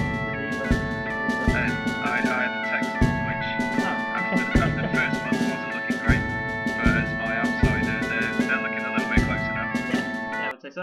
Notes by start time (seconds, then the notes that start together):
Already playing: A2 A3 E5
0.13 snare
0.33 C#5
0.51 snare
0.64 B4
0.70 A4, concert bass drum, snare
0.90 snare
1.06 D5 E5, snare
1.28 snare
1.47 E5, concert bass drum, snare
1.64 F#5 A5, snare
1.86 snare
2.05 G5, snare
2.23 F#5 A5, snare
2.32 G5
2.39 F#5
2.63 E5, snare
2.82 snare
2.95 D5
3.01 C#5, concert bass drum, snare
3.29 C#5 E5
3.40 B4
3.59 snare
3.74 D5 E5, snare
3.97 snare
4.17 E5, snare
4.36 snare
4.51 A4 F#5, concert bass drum, snare
4.94 B4, snare
5.13 snare
5.25 D5
5.32 C#5, snare
5.70 A4, snare
5.90 snare
6.04 B4
6.09 A4, concert bass drum, snare
6.28 snare
6.48 snare
6.66 snare
6.86 concert bass drum, snare
7.05 snare
7.25 snare
7.44 snare
7.59 B4, concert bass drum, snare
7.64 A4
7.82 snare
8.01 B4, snare
8.21 snare
8.39 C#5, snare
8.78 snare
8.97 D5, snare
9.17 E5, concert bass drum, snare
9.36 snare
9.56 C#5
9.62 D5
9.71 C#5, snare
9.91 A4 E5, snare
10.13 snare
10.32 B4, snare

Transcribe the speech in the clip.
He's a believer. He's a believer. And I, I had the Texans, which Oh. after after the first month wasn't looking great. But as my outsider, they're they're looking a little bit closer now. Yeah, yeah, I would say so.